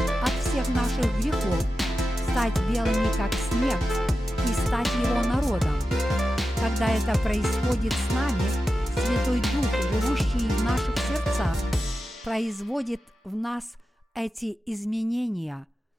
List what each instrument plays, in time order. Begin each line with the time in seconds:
0.00 808-style bass F1, supersaw synth F3 C4 E4 A4 E5
0.07 alto saxophone D5, closed hi-hat
0.26 808-style bass F1, supersaw synth F3 C4 E4 A4 E5, snare, closed hi-hat, ride
0.45 808-style bass F1, supersaw synth F3 C4 E4 A4 E5, closed hi-hat
0.65 closed hi-hat
0.75 808-style bass F1, supersaw synth F3 C4 E4 A4 G5
0.84 open hi-hat
0.89 closed hi-hat
1.03 808-style bass F1, supersaw synth F3 C4 E4 A4 E5, alto saxophone C5, kick, closed hi-hat, ride
1.13 alto saxophone C5
1.22 closed hi-hat
1.32 808-style bass F1, supersaw synth F3 C4 E4 A4 E5, alto saxophone A4
1.41 alto saxophone A4, closed hi-hat
1.51 808-style bass F1, supersaw synth F3 C4 E4 A4 E5
1.60 kick, closed hi-hat
1.79 808-style bass F1, supersaw synth F3 C4 E4 A4 E5, snare, closed hi-hat, ride
1.98 808-style bass F1, supersaw synth F3 C4 E4 A4 E5, closed hi-hat
2.17 closed hi-hat
2.28 808-style bass F1, supersaw synth F3 C4 E4 A4 G5
2.37 open hi-hat
2.42 closed hi-hat
2.56 808-style bass F1, supersaw synth F3 C4 E4 A4 E5, alto saxophone A4, kick, closed hi-hat, ride
2.75 closed hi-hat
2.85 808-style bass F1, supersaw synth F3 C4 E4 A4 E5, alto saxophone C5
2.94 closed hi-hat
3.04 808-style bass F1, supersaw synth F3 C4 E4 A4 E5
3.13 closed hi-hat
3.32 808-style bass F1, supersaw synth F3 C4 E4 A4 E5, snare, closed hi-hat, ride
3.51 808-style bass F1, supersaw synth F3 C4 E4 A4 E5, closed hi-hat
3.62 alto saxophone C5
3.70 closed hi-hat
3.81 808-style bass F1, supersaw synth F3 C4 E4 A4 G5
3.89 alto saxophone A4, open hi-hat
3.95 closed hi-hat
4.09 808-style bass F1, supersaw synth F3 C4 E4 A4 E5, kick, closed hi-hat, ride
4.28 closed hi-hat
4.38 808-style bass F1, supersaw synth F3 C4 E4 A4 E5
4.47 closed hi-hat
4.57 808-style bass F1, supersaw synth F3 C4 E4 A4 E5
4.66 alto saxophone A4, kick, closed hi-hat
4.85 808-style bass F1, supersaw synth F3 C4 E4 A4 E5, alto saxophone D5, snare, closed hi-hat, ride
5.04 808-style bass F1, supersaw synth F3 C4 E4 A4 E5, closed hi-hat
5.14 alto saxophone D5
5.23 alto saxophone D5, closed hi-hat
5.34 808-style bass C2, supersaw synth G3 C4 F4 A#4 A5, kick
5.42 open hi-hat
5.48 closed hi-hat
5.61 808-style bass C2, supersaw synth G3 C4 F4 A#4 F5, alto saxophone A4, kick, closed hi-hat, ride
5.81 closed hi-hat
5.91 808-style bass C2, supersaw synth G3 C4 F4 A#4 F5, alto saxophone C5
6.00 closed hi-hat
6.10 808-style bass C2, supersaw synth G3 C4 F4 A#4 F5
6.19 alto saxophone D5, closed hi-hat
6.38 808-style bass C2, supersaw synth G3 C4 F4 A#4 F5, snare, closed hi-hat, ride
6.57 808-style bass C2, supersaw synth G3 C4 F4 A#4 F5, closed hi-hat
6.76 closed hi-hat
6.86 808-style bass C2, supersaw synth G3 C4 F4 A#4 A5
6.95 open hi-hat
7.01 closed hi-hat
7.14 808-style bass C2, supersaw synth C4 F4 F5, alto saxophone C5, kick, closed hi-hat, ride
7.25 alto saxophone C5
7.33 closed hi-hat
7.44 808-style bass C2, supersaw synth G3 C4 F4 A#4 F5, alto saxophone A4
7.53 alto saxophone A4, closed hi-hat
7.63 808-style bass C2, supersaw synth G3 C4 F4 A#4 F5
7.72 kick, closed hi-hat
7.91 808-style bass C2, supersaw synth G3 C4 F4 A#4 F5, snare, closed hi-hat, ride
8.10 808-style bass C2, supersaw synth G3 C4 F4 A#4 F5, closed hi-hat
8.29 closed hi-hat
8.39 808-style bass C2, supersaw synth G3 C4 F4 A#4 A5
8.48 open hi-hat
8.53 closed hi-hat
8.67 808-style bass A#1, supersaw synth G3 D4 F4 A#4 F5, alto saxophone A4, kick, closed hi-hat, ride
8.86 closed hi-hat
8.97 808-style bass A#1, supersaw synth G3 D4 F4 A#4 F5, alto saxophone C5
9.05 closed hi-hat
9.16 808-style bass A#1, supersaw synth G3 D4 F4 A#4 F5
9.25 closed hi-hat
9.44 808-style bass A#1, supersaw synth G3 D4 F4 A#4 F5, snare, closed hi-hat, ride
9.63 808-style bass A#1, supersaw synth G3 D4 F4 A#4 F5, closed hi-hat
9.73 alto saxophone C5
9.82 closed hi-hat
9.92 808-style bass A#1, supersaw synth G3 D4 F4 A#4 A#5
10.01 alto saxophone A4, open hi-hat
10.06 closed hi-hat
10.20 808-style bass A#1, supersaw synth G3 D4 F4 A#4 F5, kick, closed hi-hat, ride
10.39 closed hi-hat
10.49 808-style bass A#1, supersaw synth G3 D4 F4 A#4 F5
10.58 closed hi-hat
10.69 808-style bass A#1, supersaw synth G3 D4 F4 A#4 F5
10.77 alto saxophone A4, kick, closed hi-hat
10.96 808-style bass A#1, supersaw synth G3 D4 F4 A#4 F5, alto saxophone D5, snare, closed hi-hat, ride
11.07 snare
11.16 closed hi-hat
11.26 808-style bass A#1, supersaw synth G3 D4 F4 A#4 A#5, alto saxophone D5
11.35 alto saxophone D5, closed hi-hat
11.45 808-style bass A#1, supersaw synth G3 D4 F4 A#4 G5, kick
11.54 808-style bass A#1, supersaw synth G3 D4 F4 A#4 A#5, open hi-hat
11.59 closed hi-hat
11.73 808-style bass F1, supersaw synth F3 C4 E4 A4 E5, kick, crash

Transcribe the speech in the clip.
от всех наших грехов, стать белыми, как снег, и стать Его народом. Когда это происходит с нами, Святой Дух, живущий в наших сердцах, производит в нас эти изменения.